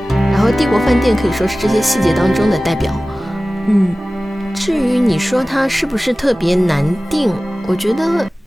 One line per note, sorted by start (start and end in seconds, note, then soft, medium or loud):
0.00 0.17 G2 medium
0.00 0.12 G3 medium
0.00 0.47 D4 medium
0.00 2.41 G4 medium
0.00 3.16 D5 medium
0.10 0.83 C2 loud
0.10 3.19 C3 medium
0.10 0.47 C3 medium
0.10 1.61 D3 medium
0.10 0.51 G3 medium
0.10 1.61 D4 medium
0.10 3.17 E4 medium
0.10 3.16 G5 medium
0.10 3.17 C6 medium
0.29 0.66 G3 medium
0.48 0.85 C3 soft
0.48 1.26 B3 loud
0.48 1.25 E4 medium
0.67 1.04 G3 soft
0.86 1.98 C2 medium
0.86 1.23 C3 medium
0.86 1.63 D4 medium
1.05 1.42 G3 medium
1.24 1.61 C3 medium
1.24 2.02 E4 medium
1.43 1.81 G3 soft
1.62 2.00 C3 medium
1.62 2.77 C4 loud
1.62 3.78 D4 medium
1.82 2.20 G3 soft
2.02 2.76 D2 medium
2.02 2.40 C3 medium
2.02 2.79 E3 medium
2.02 2.79 E4 medium
2.02 2.81 E4 medium
2.21 2.59 G3 medium
2.41 2.79 C3 medium
2.41 3.78 G4 medium
2.61 2.99 G3 soft
2.80 3.17 D2 medium
2.80 3.18 C3 medium
2.80 3.78 E4 medium
3.00 3.19 G3 soft
3.20 6.29 E3 soft
3.20 3.95 G3 medium
3.20 8.28 G4 medium
3.20 6.30 D5 medium
3.20 8.28 E5 medium
3.20 6.30 B5 medium
3.98 4.66 G3 medium
3.98 4.74 D4 soft
3.98 4.74 E4 soft
3.98 4.74 G4 soft
4.70 4.79 A3 medium
4.76 5.39 G3 medium
4.76 5.52 D4 soft
4.76 5.53 E4 soft
4.76 5.53 G4 soft
5.38 5.95 E3 medium
6.32 8.28 E3 medium
6.32 7.08 G3 medium
6.32 8.28 C5 medium
6.32 8.28 C6 medium
7.11 7.85 G3 medium
7.11 7.86 C4 soft
7.11 7.86 E4 soft
7.11 7.86 G4 soft
7.88 8.28 G3 medium
7.88 8.28 C4 soft
7.88 8.28 E4 soft
7.88 8.28 G4 soft